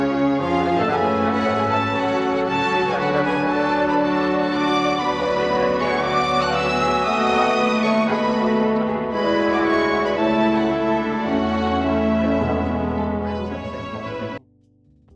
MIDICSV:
0, 0, Header, 1, 11, 480
1, 0, Start_track
1, 0, Tempo, 514139
1, 850, Time_signature, 4, 2, 24, 8
1, 8529, Tempo, 528169
1, 9969, Tempo, 561272
1, 11889, Tempo, 538117
1, 13148, End_track
2, 0, Start_track
2, 0, Title_t, "Violin section"
2, 0, Program_c, 0, 48
2, 0, Note_on_c, 0, 73, 73
2, 344, Note_off_c, 0, 73, 0
2, 362, Note_on_c, 0, 77, 78
2, 719, Note_off_c, 0, 77, 0
2, 732, Note_on_c, 0, 81, 64
2, 842, Note_on_c, 0, 80, 64
2, 851, Note_off_c, 0, 81, 0
2, 1207, Note_off_c, 0, 80, 0
2, 1208, Note_on_c, 0, 78, 81
2, 1447, Note_off_c, 0, 78, 0
2, 1449, Note_on_c, 0, 80, 80
2, 1573, Note_off_c, 0, 80, 0
2, 1578, Note_on_c, 0, 81, 77
2, 1814, Note_off_c, 0, 81, 0
2, 1827, Note_on_c, 0, 78, 81
2, 2180, Note_off_c, 0, 78, 0
2, 2191, Note_on_c, 0, 78, 66
2, 2238, Note_off_c, 0, 78, 0
2, 2304, Note_on_c, 0, 81, 94
2, 2660, Note_off_c, 0, 81, 0
2, 2686, Note_on_c, 0, 80, 64
2, 2730, Note_off_c, 0, 80, 0
2, 2794, Note_on_c, 0, 78, 77
2, 2868, Note_off_c, 0, 78, 0
2, 3030, Note_on_c, 0, 80, 88
2, 3261, Note_off_c, 0, 80, 0
2, 3270, Note_on_c, 0, 81, 87
2, 3618, Note_off_c, 0, 81, 0
2, 3636, Note_on_c, 0, 83, 81
2, 3681, Note_off_c, 0, 83, 0
2, 3749, Note_on_c, 0, 81, 84
2, 4100, Note_off_c, 0, 81, 0
2, 4111, Note_on_c, 0, 81, 81
2, 4225, Note_off_c, 0, 81, 0
2, 4236, Note_on_c, 0, 86, 101
2, 4703, Note_on_c, 0, 83, 85
2, 4704, Note_off_c, 0, 86, 0
2, 5409, Note_off_c, 0, 83, 0
2, 5411, Note_on_c, 0, 85, 88
2, 5640, Note_on_c, 0, 86, 108
2, 5646, Note_off_c, 0, 85, 0
2, 5992, Note_off_c, 0, 86, 0
2, 6010, Note_on_c, 0, 90, 93
2, 6125, Note_off_c, 0, 90, 0
2, 6128, Note_on_c, 0, 88, 103
2, 6591, Note_off_c, 0, 88, 0
2, 6601, Note_on_c, 0, 87, 99
2, 7304, Note_off_c, 0, 87, 0
2, 7320, Note_on_c, 0, 85, 81
2, 7552, Note_on_c, 0, 83, 82
2, 7559, Note_off_c, 0, 85, 0
2, 8028, Note_off_c, 0, 83, 0
2, 8525, Note_on_c, 0, 83, 78
2, 8859, Note_off_c, 0, 83, 0
2, 8887, Note_on_c, 0, 86, 80
2, 8935, Note_off_c, 0, 86, 0
2, 9001, Note_on_c, 0, 85, 90
2, 9354, Note_off_c, 0, 85, 0
2, 9363, Note_on_c, 0, 83, 69
2, 9410, Note_off_c, 0, 83, 0
2, 9478, Note_on_c, 0, 81, 83
2, 9834, Note_on_c, 0, 78, 65
2, 9835, Note_off_c, 0, 81, 0
2, 9960, Note_on_c, 0, 76, 65
2, 9963, Note_off_c, 0, 78, 0
2, 10322, Note_off_c, 0, 76, 0
2, 10328, Note_on_c, 0, 74, 61
2, 10444, Note_on_c, 0, 78, 70
2, 10446, Note_off_c, 0, 74, 0
2, 10923, Note_on_c, 0, 76, 63
2, 10930, Note_off_c, 0, 78, 0
2, 11884, Note_off_c, 0, 76, 0
2, 12371, Note_on_c, 0, 76, 34
2, 13148, Note_off_c, 0, 76, 0
2, 13148, End_track
3, 0, Start_track
3, 0, Title_t, "Flute section"
3, 0, Program_c, 1, 73
3, 0, Note_on_c, 1, 65, 57
3, 104, Note_off_c, 1, 65, 0
3, 373, Note_on_c, 1, 68, 59
3, 724, Note_off_c, 1, 68, 0
3, 727, Note_on_c, 1, 73, 56
3, 848, Note_off_c, 1, 73, 0
3, 853, Note_on_c, 1, 71, 55
3, 1210, Note_on_c, 1, 69, 61
3, 1212, Note_off_c, 1, 71, 0
3, 1453, Note_off_c, 1, 69, 0
3, 1453, Note_on_c, 1, 71, 64
3, 1572, Note_off_c, 1, 71, 0
3, 1578, Note_on_c, 1, 73, 78
3, 1819, Note_off_c, 1, 73, 0
3, 1824, Note_on_c, 1, 69, 74
3, 2169, Note_off_c, 1, 69, 0
3, 2181, Note_on_c, 1, 69, 65
3, 2236, Note_off_c, 1, 69, 0
3, 2665, Note_on_c, 1, 71, 58
3, 2783, Note_off_c, 1, 71, 0
3, 2785, Note_on_c, 1, 69, 62
3, 3024, Note_off_c, 1, 69, 0
3, 3024, Note_on_c, 1, 71, 66
3, 3258, Note_off_c, 1, 71, 0
3, 3265, Note_on_c, 1, 74, 67
3, 3614, Note_off_c, 1, 74, 0
3, 3625, Note_on_c, 1, 74, 69
3, 3737, Note_off_c, 1, 74, 0
3, 3748, Note_on_c, 1, 74, 80
3, 4100, Note_off_c, 1, 74, 0
3, 4109, Note_on_c, 1, 73, 70
3, 4162, Note_off_c, 1, 73, 0
3, 4229, Note_on_c, 1, 78, 78
3, 4692, Note_off_c, 1, 78, 0
3, 4709, Note_on_c, 1, 74, 76
3, 5398, Note_off_c, 1, 74, 0
3, 5415, Note_on_c, 1, 76, 86
3, 5648, Note_off_c, 1, 76, 0
3, 5652, Note_on_c, 1, 78, 83
3, 6005, Note_off_c, 1, 78, 0
3, 6007, Note_on_c, 1, 81, 73
3, 6116, Note_on_c, 1, 80, 81
3, 6124, Note_off_c, 1, 81, 0
3, 6595, Note_off_c, 1, 80, 0
3, 6596, Note_on_c, 1, 78, 91
3, 7046, Note_off_c, 1, 78, 0
3, 7323, Note_on_c, 1, 76, 84
3, 7555, Note_on_c, 1, 75, 72
3, 7556, Note_off_c, 1, 76, 0
3, 8030, Note_off_c, 1, 75, 0
3, 8525, Note_on_c, 1, 74, 73
3, 8859, Note_off_c, 1, 74, 0
3, 8887, Note_on_c, 1, 78, 70
3, 8941, Note_off_c, 1, 78, 0
3, 8999, Note_on_c, 1, 76, 77
3, 9353, Note_off_c, 1, 76, 0
3, 9356, Note_on_c, 1, 74, 63
3, 9473, Note_on_c, 1, 73, 73
3, 9477, Note_off_c, 1, 74, 0
3, 9833, Note_off_c, 1, 73, 0
3, 9841, Note_on_c, 1, 69, 58
3, 9948, Note_off_c, 1, 69, 0
3, 9959, Note_on_c, 1, 69, 47
3, 10314, Note_off_c, 1, 69, 0
3, 10323, Note_on_c, 1, 66, 54
3, 10443, Note_on_c, 1, 69, 64
3, 10446, Note_off_c, 1, 66, 0
3, 10929, Note_off_c, 1, 69, 0
3, 10939, Note_on_c, 1, 69, 53
3, 11874, Note_off_c, 1, 69, 0
3, 13148, End_track
4, 0, Start_track
4, 0, Title_t, "Violin section"
4, 0, Program_c, 2, 48
4, 0, Note_on_c, 2, 61, 60
4, 347, Note_off_c, 2, 61, 0
4, 362, Note_on_c, 2, 65, 69
4, 719, Note_off_c, 2, 65, 0
4, 732, Note_on_c, 2, 69, 60
4, 780, Note_off_c, 2, 69, 0
4, 849, Note_on_c, 2, 68, 60
4, 1198, Note_on_c, 2, 66, 64
4, 1203, Note_off_c, 2, 68, 0
4, 1442, Note_off_c, 2, 66, 0
4, 1442, Note_on_c, 2, 68, 59
4, 1566, Note_on_c, 2, 69, 64
4, 1569, Note_off_c, 2, 68, 0
4, 1641, Note_off_c, 2, 69, 0
4, 1804, Note_on_c, 2, 66, 66
4, 2155, Note_off_c, 2, 66, 0
4, 2166, Note_on_c, 2, 66, 55
4, 2294, Note_off_c, 2, 66, 0
4, 2295, Note_on_c, 2, 69, 68
4, 2655, Note_off_c, 2, 69, 0
4, 2668, Note_on_c, 2, 68, 65
4, 2787, Note_off_c, 2, 68, 0
4, 2795, Note_on_c, 2, 66, 75
4, 3024, Note_off_c, 2, 66, 0
4, 3037, Note_on_c, 2, 68, 59
4, 3112, Note_off_c, 2, 68, 0
4, 3262, Note_on_c, 2, 69, 66
4, 3615, Note_off_c, 2, 69, 0
4, 3629, Note_on_c, 2, 71, 67
4, 3676, Note_off_c, 2, 71, 0
4, 3749, Note_on_c, 2, 69, 68
4, 4092, Note_off_c, 2, 69, 0
4, 4103, Note_on_c, 2, 69, 66
4, 4221, Note_off_c, 2, 69, 0
4, 4228, Note_on_c, 2, 74, 84
4, 4699, Note_on_c, 2, 71, 87
4, 4700, Note_off_c, 2, 74, 0
4, 5393, Note_off_c, 2, 71, 0
4, 5416, Note_on_c, 2, 73, 74
4, 5491, Note_off_c, 2, 73, 0
4, 5648, Note_on_c, 2, 74, 85
4, 5996, Note_off_c, 2, 74, 0
4, 6001, Note_on_c, 2, 78, 71
4, 6121, Note_off_c, 2, 78, 0
4, 6123, Note_on_c, 2, 76, 77
4, 6598, Note_off_c, 2, 76, 0
4, 6605, Note_on_c, 2, 75, 98
4, 7317, Note_on_c, 2, 73, 74
4, 7321, Note_off_c, 2, 75, 0
4, 7392, Note_off_c, 2, 73, 0
4, 7555, Note_on_c, 2, 71, 78
4, 8030, Note_off_c, 2, 71, 0
4, 8519, Note_on_c, 2, 71, 80
4, 8856, Note_off_c, 2, 71, 0
4, 8878, Note_on_c, 2, 74, 70
4, 8998, Note_on_c, 2, 73, 59
4, 9002, Note_off_c, 2, 74, 0
4, 9350, Note_on_c, 2, 71, 65
4, 9360, Note_off_c, 2, 73, 0
4, 9476, Note_off_c, 2, 71, 0
4, 9476, Note_on_c, 2, 69, 70
4, 9841, Note_off_c, 2, 69, 0
4, 9844, Note_on_c, 2, 66, 52
4, 9966, Note_off_c, 2, 66, 0
4, 9967, Note_on_c, 2, 64, 53
4, 10325, Note_off_c, 2, 64, 0
4, 10328, Note_on_c, 2, 62, 62
4, 10446, Note_on_c, 2, 66, 80
4, 10448, Note_off_c, 2, 62, 0
4, 10931, Note_off_c, 2, 66, 0
4, 10940, Note_on_c, 2, 64, 51
4, 11885, Note_on_c, 2, 69, 59
4, 11893, Note_off_c, 2, 64, 0
4, 11956, Note_off_c, 2, 69, 0
4, 12136, Note_on_c, 2, 71, 58
4, 12369, Note_on_c, 2, 73, 61
4, 12376, Note_off_c, 2, 71, 0
4, 12840, Note_off_c, 2, 73, 0
4, 12850, Note_on_c, 2, 71, 46
4, 13148, Note_off_c, 2, 71, 0
4, 13148, End_track
5, 0, Start_track
5, 0, Title_t, "Cello section"
5, 0, Program_c, 3, 48
5, 0, Note_on_c, 3, 65, 64
5, 123, Note_on_c, 3, 68, 65
5, 125, Note_off_c, 3, 65, 0
5, 841, Note_on_c, 3, 71, 66
5, 846, Note_off_c, 3, 68, 0
5, 1794, Note_off_c, 3, 71, 0
5, 1823, Note_on_c, 3, 69, 60
5, 2307, Note_off_c, 3, 69, 0
5, 2315, Note_on_c, 3, 66, 66
5, 2790, Note_on_c, 3, 71, 77
5, 2791, Note_off_c, 3, 66, 0
5, 3265, Note_off_c, 3, 71, 0
5, 3265, Note_on_c, 3, 69, 67
5, 3743, Note_off_c, 3, 69, 0
5, 3747, Note_on_c, 3, 66, 82
5, 4682, Note_off_c, 3, 66, 0
5, 4698, Note_on_c, 3, 62, 67
5, 4929, Note_off_c, 3, 62, 0
5, 4931, Note_on_c, 3, 64, 66
5, 5164, Note_off_c, 3, 64, 0
5, 5164, Note_on_c, 3, 66, 77
5, 5403, Note_on_c, 3, 68, 69
5, 5404, Note_off_c, 3, 66, 0
5, 5642, Note_off_c, 3, 68, 0
5, 5642, Note_on_c, 3, 66, 77
5, 6111, Note_off_c, 3, 66, 0
5, 6118, Note_on_c, 3, 69, 73
5, 6192, Note_off_c, 3, 69, 0
5, 6351, Note_on_c, 3, 68, 59
5, 6426, Note_off_c, 3, 68, 0
5, 6594, Note_on_c, 3, 66, 74
5, 7063, Note_off_c, 3, 66, 0
5, 7065, Note_on_c, 3, 71, 73
5, 7311, Note_on_c, 3, 69, 56
5, 7312, Note_off_c, 3, 71, 0
5, 7385, Note_off_c, 3, 69, 0
5, 7544, Note_on_c, 3, 68, 76
5, 7619, Note_off_c, 3, 68, 0
5, 7793, Note_on_c, 3, 66, 66
5, 8033, Note_off_c, 3, 66, 0
5, 8034, Note_on_c, 3, 69, 65
5, 8109, Note_off_c, 3, 69, 0
5, 8281, Note_on_c, 3, 68, 67
5, 8356, Note_off_c, 3, 68, 0
5, 8526, Note_on_c, 3, 66, 67
5, 9462, Note_off_c, 3, 66, 0
5, 9482, Note_on_c, 3, 64, 68
5, 9966, Note_on_c, 3, 69, 64
5, 9968, Note_off_c, 3, 64, 0
5, 10436, Note_off_c, 3, 69, 0
5, 10443, Note_on_c, 3, 61, 53
5, 12100, Note_off_c, 3, 61, 0
5, 12381, Note_on_c, 3, 45, 50
5, 12429, Note_off_c, 3, 45, 0
5, 12619, Note_on_c, 3, 45, 30
5, 12667, Note_off_c, 3, 45, 0
5, 12740, Note_on_c, 3, 45, 31
5, 12786, Note_off_c, 3, 45, 0
5, 12858, Note_on_c, 3, 45, 43
5, 12904, Note_off_c, 3, 45, 0
5, 12980, Note_on_c, 3, 45, 32
5, 13025, Note_off_c, 3, 45, 0
5, 13098, Note_on_c, 3, 45, 28
5, 13144, Note_off_c, 3, 45, 0
5, 13148, End_track
6, 0, Start_track
6, 0, Title_t, "Clarinet"
6, 0, Program_c, 4, 71
6, 0, Note_on_c, 4, 61, 60
6, 371, Note_on_c, 4, 65, 62
6, 385, Note_off_c, 4, 61, 0
6, 720, Note_off_c, 4, 65, 0
6, 726, Note_on_c, 4, 69, 59
6, 842, Note_off_c, 4, 69, 0
6, 847, Note_on_c, 4, 69, 55
6, 1815, Note_on_c, 4, 66, 54
6, 1829, Note_off_c, 4, 69, 0
6, 4542, Note_off_c, 4, 66, 0
6, 4700, Note_on_c, 4, 66, 66
6, 8493, Note_off_c, 4, 66, 0
6, 8522, Note_on_c, 4, 64, 63
6, 9443, Note_off_c, 4, 64, 0
6, 9485, Note_on_c, 4, 64, 55
6, 9960, Note_off_c, 4, 64, 0
6, 9973, Note_on_c, 4, 64, 58
6, 10445, Note_on_c, 4, 61, 50
6, 10458, Note_off_c, 4, 64, 0
6, 10922, Note_off_c, 4, 61, 0
6, 10927, Note_on_c, 4, 61, 48
6, 11411, Note_on_c, 4, 59, 52
6, 11424, Note_off_c, 4, 61, 0
6, 12136, Note_off_c, 4, 59, 0
6, 13148, End_track
7, 0, Start_track
7, 0, Title_t, "Viola section"
7, 0, Program_c, 5, 48
7, 0, Note_on_c, 5, 49, 73
7, 350, Note_off_c, 5, 49, 0
7, 362, Note_on_c, 5, 53, 60
7, 719, Note_off_c, 5, 53, 0
7, 725, Note_on_c, 5, 57, 69
7, 839, Note_off_c, 5, 57, 0
7, 848, Note_on_c, 5, 61, 59
7, 850, Note_on_c, 5, 57, 61
7, 1780, Note_off_c, 5, 61, 0
7, 1781, Note_off_c, 5, 57, 0
7, 1820, Note_on_c, 5, 61, 53
7, 1824, Note_on_c, 5, 54, 64
7, 2292, Note_off_c, 5, 54, 0
7, 2293, Note_off_c, 5, 61, 0
7, 2303, Note_on_c, 5, 54, 59
7, 2304, Note_on_c, 5, 61, 60
7, 2776, Note_off_c, 5, 54, 0
7, 2777, Note_off_c, 5, 61, 0
7, 2790, Note_on_c, 5, 62, 57
7, 2793, Note_on_c, 5, 54, 55
7, 3254, Note_off_c, 5, 62, 0
7, 3256, Note_off_c, 5, 54, 0
7, 3265, Note_on_c, 5, 62, 62
7, 3266, Note_on_c, 5, 54, 70
7, 3730, Note_off_c, 5, 54, 0
7, 3731, Note_off_c, 5, 62, 0
7, 3741, Note_on_c, 5, 54, 62
7, 3743, Note_on_c, 5, 62, 64
7, 4214, Note_off_c, 5, 54, 0
7, 4215, Note_off_c, 5, 62, 0
7, 4226, Note_on_c, 5, 54, 64
7, 4228, Note_on_c, 5, 62, 65
7, 4686, Note_off_c, 5, 54, 0
7, 4691, Note_off_c, 5, 62, 0
7, 4697, Note_on_c, 5, 54, 64
7, 4698, Note_on_c, 5, 59, 69
7, 5624, Note_off_c, 5, 54, 0
7, 5628, Note_off_c, 5, 59, 0
7, 5639, Note_on_c, 5, 59, 65
7, 5642, Note_on_c, 5, 54, 70
7, 6576, Note_off_c, 5, 59, 0
7, 6577, Note_off_c, 5, 54, 0
7, 6589, Note_on_c, 5, 59, 68
7, 6592, Note_on_c, 5, 57, 65
7, 7534, Note_off_c, 5, 57, 0
7, 7534, Note_off_c, 5, 59, 0
7, 7545, Note_on_c, 5, 57, 65
7, 7545, Note_on_c, 5, 59, 68
7, 8503, Note_off_c, 5, 57, 0
7, 8503, Note_off_c, 5, 59, 0
7, 8521, Note_on_c, 5, 56, 67
7, 8523, Note_on_c, 5, 64, 65
7, 9442, Note_off_c, 5, 56, 0
7, 9444, Note_off_c, 5, 64, 0
7, 9466, Note_on_c, 5, 64, 52
7, 9469, Note_on_c, 5, 57, 59
7, 9943, Note_off_c, 5, 64, 0
7, 9945, Note_off_c, 5, 57, 0
7, 9954, Note_on_c, 5, 64, 53
7, 9956, Note_on_c, 5, 57, 50
7, 10194, Note_off_c, 5, 64, 0
7, 10195, Note_on_c, 5, 62, 43
7, 10428, Note_off_c, 5, 57, 0
7, 10436, Note_off_c, 5, 62, 0
7, 10438, Note_on_c, 5, 57, 50
7, 10438, Note_on_c, 5, 61, 53
7, 10910, Note_off_c, 5, 57, 0
7, 10913, Note_off_c, 5, 61, 0
7, 10921, Note_on_c, 5, 57, 53
7, 10923, Note_on_c, 5, 61, 59
7, 11398, Note_off_c, 5, 57, 0
7, 11399, Note_off_c, 5, 61, 0
7, 11408, Note_on_c, 5, 56, 48
7, 11412, Note_on_c, 5, 59, 51
7, 12194, Note_off_c, 5, 56, 0
7, 12195, Note_off_c, 5, 59, 0
7, 12371, Note_on_c, 5, 64, 37
7, 12375, Note_on_c, 5, 61, 41
7, 12424, Note_off_c, 5, 61, 0
7, 12611, Note_on_c, 5, 61, 29
7, 12660, Note_off_c, 5, 61, 0
7, 12736, Note_on_c, 5, 57, 35
7, 12783, Note_off_c, 5, 57, 0
7, 12855, Note_on_c, 5, 61, 53
7, 12902, Note_off_c, 5, 61, 0
7, 12981, Note_on_c, 5, 59, 32
7, 13026, Note_off_c, 5, 59, 0
7, 13086, Note_on_c, 5, 61, 29
7, 13134, Note_off_c, 5, 61, 0
7, 13148, Note_off_c, 5, 64, 0
7, 13148, End_track
8, 0, Start_track
8, 0, Title_t, "French horn section"
8, 0, Program_c, 6, 60
8, 0, Note_on_c, 6, 49, 55
8, 355, Note_off_c, 6, 49, 0
8, 384, Note_on_c, 6, 53, 60
8, 737, Note_off_c, 6, 53, 0
8, 745, Note_on_c, 6, 57, 61
8, 838, Note_off_c, 6, 57, 0
8, 849, Note_on_c, 6, 57, 59
8, 851, Note_on_c, 6, 61, 56
8, 1780, Note_off_c, 6, 57, 0
8, 1820, Note_on_c, 6, 54, 63
8, 2750, Note_off_c, 6, 61, 0
8, 2792, Note_on_c, 6, 62, 69
8, 4540, Note_off_c, 6, 54, 0
8, 4540, Note_off_c, 6, 62, 0
8, 4699, Note_on_c, 6, 54, 70
8, 4700, Note_on_c, 6, 59, 67
8, 5607, Note_off_c, 6, 54, 0
8, 5607, Note_off_c, 6, 59, 0
8, 5652, Note_on_c, 6, 54, 71
8, 5652, Note_on_c, 6, 59, 67
8, 6575, Note_off_c, 6, 59, 0
8, 6583, Note_off_c, 6, 54, 0
8, 6586, Note_on_c, 6, 59, 74
8, 6588, Note_on_c, 6, 57, 74
8, 7532, Note_off_c, 6, 59, 0
8, 7539, Note_off_c, 6, 57, 0
8, 7550, Note_on_c, 6, 57, 67
8, 7552, Note_on_c, 6, 59, 72
8, 8506, Note_off_c, 6, 57, 0
8, 8507, Note_off_c, 6, 59, 0
8, 8513, Note_on_c, 6, 64, 69
8, 8514, Note_on_c, 6, 56, 69
8, 9439, Note_off_c, 6, 56, 0
8, 9439, Note_off_c, 6, 64, 0
8, 9473, Note_on_c, 6, 64, 62
8, 9475, Note_on_c, 6, 57, 55
8, 9951, Note_off_c, 6, 64, 0
8, 9953, Note_off_c, 6, 57, 0
8, 9962, Note_on_c, 6, 64, 54
8, 9964, Note_on_c, 6, 57, 56
8, 10432, Note_off_c, 6, 57, 0
8, 10434, Note_off_c, 6, 64, 0
8, 10435, Note_on_c, 6, 61, 57
8, 10442, Note_on_c, 6, 57, 59
8, 10912, Note_off_c, 6, 57, 0
8, 10915, Note_off_c, 6, 61, 0
8, 10923, Note_on_c, 6, 57, 57
8, 11263, Note_off_c, 6, 57, 0
8, 11291, Note_on_c, 6, 61, 52
8, 11412, Note_off_c, 6, 61, 0
8, 11413, Note_on_c, 6, 59, 69
8, 11668, Note_off_c, 6, 59, 0
8, 11774, Note_on_c, 6, 57, 64
8, 11826, Note_off_c, 6, 57, 0
8, 11880, Note_on_c, 6, 56, 66
8, 12248, Note_off_c, 6, 56, 0
8, 12258, Note_on_c, 6, 54, 50
8, 12313, Note_off_c, 6, 54, 0
8, 13148, End_track
9, 0, Start_track
9, 0, Title_t, "Bassoon"
9, 0, Program_c, 7, 70
9, 0, Note_on_c, 7, 49, 80
9, 350, Note_off_c, 7, 49, 0
9, 362, Note_on_c, 7, 53, 62
9, 725, Note_on_c, 7, 57, 64
9, 739, Note_off_c, 7, 53, 0
9, 842, Note_off_c, 7, 57, 0
9, 848, Note_on_c, 7, 54, 54
9, 4539, Note_off_c, 7, 54, 0
9, 4698, Note_on_c, 7, 54, 58
9, 6560, Note_off_c, 7, 54, 0
9, 6588, Note_on_c, 7, 57, 62
9, 8487, Note_off_c, 7, 57, 0
9, 8516, Note_on_c, 7, 56, 62
9, 9440, Note_off_c, 7, 56, 0
9, 9466, Note_on_c, 7, 57, 48
9, 9942, Note_off_c, 7, 57, 0
9, 9948, Note_on_c, 7, 57, 57
9, 10427, Note_off_c, 7, 57, 0
9, 10431, Note_on_c, 7, 57, 53
9, 10913, Note_off_c, 7, 57, 0
9, 10926, Note_on_c, 7, 57, 56
9, 11407, Note_on_c, 7, 56, 46
9, 11420, Note_off_c, 7, 57, 0
9, 12133, Note_off_c, 7, 56, 0
9, 13148, End_track
10, 0, Start_track
10, 0, Title_t, "Timpani"
10, 0, Program_c, 8, 47
10, 11414, Note_on_c, 8, 40, 77
10, 12101, Note_off_c, 8, 40, 0
10, 13148, End_track
11, 0, Start_track
11, 0, Title_t, "Double bass section"
11, 0, Program_c, 10, 48
11, 0, Note_on_c, 10, 37, 64
11, 347, Note_off_c, 10, 37, 0
11, 363, Note_on_c, 10, 41, 68
11, 720, Note_off_c, 10, 41, 0
11, 728, Note_on_c, 10, 45, 60
11, 843, Note_on_c, 10, 30, 61
11, 849, Note_off_c, 10, 45, 0
11, 1295, Note_off_c, 10, 30, 0
11, 1325, Note_on_c, 10, 32, 51
11, 1805, Note_off_c, 10, 32, 0
11, 1814, Note_on_c, 10, 33, 57
11, 2293, Note_off_c, 10, 33, 0
11, 2297, Note_on_c, 10, 37, 64
11, 2783, Note_off_c, 10, 37, 0
11, 2784, Note_on_c, 10, 38, 67
11, 4686, Note_off_c, 10, 38, 0
11, 4698, Note_on_c, 10, 38, 72
11, 6560, Note_off_c, 10, 38, 0
11, 6590, Note_on_c, 10, 39, 77
11, 8488, Note_off_c, 10, 39, 0
11, 8520, Note_on_c, 10, 38, 66
11, 9442, Note_off_c, 10, 38, 0
11, 9476, Note_on_c, 10, 37, 62
11, 10444, Note_off_c, 10, 37, 0
11, 10446, Note_on_c, 10, 40, 57
11, 12160, Note_off_c, 10, 40, 0
11, 12380, Note_on_c, 10, 33, 50
11, 12428, Note_off_c, 10, 33, 0
11, 12618, Note_on_c, 10, 33, 30
11, 12666, Note_off_c, 10, 33, 0
11, 12853, Note_on_c, 10, 33, 45
11, 12901, Note_off_c, 10, 33, 0
11, 13088, Note_on_c, 10, 33, 31
11, 13136, Note_off_c, 10, 33, 0
11, 13148, End_track
0, 0, End_of_file